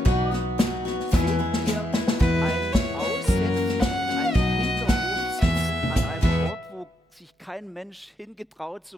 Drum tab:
CC |----------------|----------------|--------------x-|----------------|
HH |----p-------p---|----p-------p---|----p-------p---|----------------|
SD |o-o-o-oooo-oo-oo|o-ooo-o-o-ooo-o-|o-ooo-o-oo------|----------------|
T1 |----------------|----------------|-----------o----|----------------|
T2 |----------------|----------------|------------o---|----------------|
BD |o-------o-------|o---o---o---o---|o---o---o---o-o-|----------------|